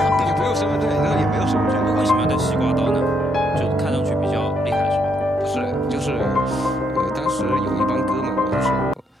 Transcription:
Already playing: G1 D2 D4 G4 B4 D5 B5
0.00 G5
0.12 B5
0.26 G5
0.40 B4
0.55 D4
0.69 D2
0.82 D4
0.97 D2
1.11 G#1
1.26 D#2
1.41 C4
1.55 D#4
1.67 C5
1.81 D#4
1.96 D#5
2.09 C6
2.24 F1
2.40 C2
2.56 C4
2.72 D4
2.87 G#4
3.01 C5
3.20 D5
3.34 G#5
3.54 G1
3.70 D2
3.89 B3
4.06 D4
4.23 G4
4.40 B4
4.56 D5
4.72 G5
4.87 D5
5.04 G5
5.21 D5
5.38 G4
5.54 B3
5.72 D2
5.88 B3
6.05 D2
6.20 C2 C5
6.35 C5 C6
6.50 C4 D#4
6.65 C5 C6
6.81 C5
6.96 C5 C6
7.10 D#4
7.25 C5 C6
7.39 G2 C5
7.52 C5 C6
7.66 C4 D#4
7.79 C5 C6
7.94 C5
8.08 C5 C6
8.23 D#4
8.37 C5 C6
8.52 C2 D5
8.65 D5 B5
8.79 D4 G4

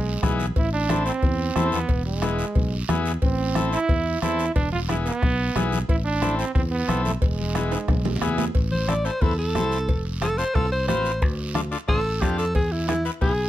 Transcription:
Already playing: B1 G#3
0.23 B1 B3 E4 G#4, bombo low, bombo rim, high conga, low timbale, short guiro
0.39 high conga, short guiro
0.56 A1 E4, bombo low, cowbell, long guiro
0.73 D4
0.89 C4 E4 A4, bombo rim, high conga, short guiro
1.06 C4, short guiro
1.22 E2, bombo low, cowbell, high conga, low conga, long guiro
1.56 E2 C4 E4 A4, bombo rim, high conga, low timbale, short guiro
1.72 B3, high conga, short guiro
1.89 E1, bombo low, cowbell, high conga, long guiro
2.06 G#3
2.22 B3 E4 G#4, bombo rim, high conga, short guiro
2.39 short guiro
2.55 B1, bombo low, cowbell, high conga, low conga, long guiro
2.89 E2 B3 E4 G#4, bombo rim, high conga, low timbale, short guiro
3.06 short guiro
3.22 A1 C4, bombo low, cowbell, high conga, long guiro
3.55 C4 E4 A4, bombo rim, high conga, short guiro
3.73 E4, short guiro
3.89 E2, bombo low, cowbell, high conga, low conga, long guiro
4.22 E2 C4 E4 A4, bombo rim, high conga, short guiro
4.39 short guiro
4.55 E1 D4, bombo low, cowbell, high conga, low conga, long guiro
4.72 F4, high conga
4.88 B3 E4 G#4, bombo rim, high conga, short guiro
5.06 B3, short guiro
5.23 B1, bombo low, bombo rim, cowbell, high conga, low conga, long guiro
5.55 B1 B3 E4 G#4, bombo rim, high conga, low timbale, short guiro
5.72 high conga, short guiro
5.88 A1 E4, bombo low, cowbell, long guiro
6.05 D4
6.22 C4 E4 A4, bombo rim, high conga, short guiro
6.38 C4, short guiro
6.55 E2 C4, bombo low, cowbell, high conga, low conga, long guiro
6.71 B3
6.88 B1 C4 E4 A4, bombo rim, high conga, short guiro
7.05 A3, high conga, short guiro
7.22 E1 G#3, bombo low, cowbell, high conga, long guiro
7.39 high conga
7.54 B3 E4 G#4, bombo rim, high conga, short guiro
7.72 high timbale, short guiro
7.88 B1, bombo low, bombo rim, cowbell, high conga, low conga, high timbale, long guiro
8.05 high conga, low timbale
8.16 low conga
8.21 E2 B3 E4 G#4, bombo rim, low timbale, short guiro
8.27 low conga
8.38 low conga, low timbale, short guiro
8.55 A1, bombo low, cowbell, high conga, long guiro
8.72 C5, high conga
8.88 C4 E4 A4 D5, bombo rim, high conga, short guiro
9.05 C4 E4 A4 C5, short guiro
9.21 E2 C4 E4 A4 B4, bombo low, cowbell, high conga, low conga, long guiro
9.39 A4
9.55 C2 C4 E4 A4, bombo rim, high conga, low timbale, short guiro
9.72 short guiro
9.89 F1, bombo low, cowbell, high conga, long guiro
10.21 C4 F4 A4, bombo rim, high conga, short guiro
10.38 C4 F4 A4 C5, short guiro
10.55 C2 C4 F4 A4, bombo low, bombo rim, cowbell, high conga, low conga, long guiro
10.72 C5
10.88 A1 C4 F4 B4 C5, bombo rim, high conga, low timbale, short guiro
11.05 short guiro
11.22 D2, bombo low, cowbell, high conga, long guiro
11.55 D4 F4 A4, bombo rim, high conga, short guiro
11.71 D4 F4 A4, short guiro
11.88 A1 D4 F4 A4 C5, bombo low, bombo rim, cowbell, high conga, low conga, long guiro
12.21 F2 D4 F4 G4 A4, bombo low, bombo rim, high conga, low timbale, short guiro
12.38 A4, short guiro
12.55 E2 G#4, bombo low, cowbell, high conga, low conga, long guiro
12.72 E4
12.88 B3 E4 G#4, bombo rim, high conga, short guiro
13.05 B3 E4 B4, short guiro
13.21 B1 B3 E4 G#4, bombo low, cowbell, high conga, low conga, long guiro

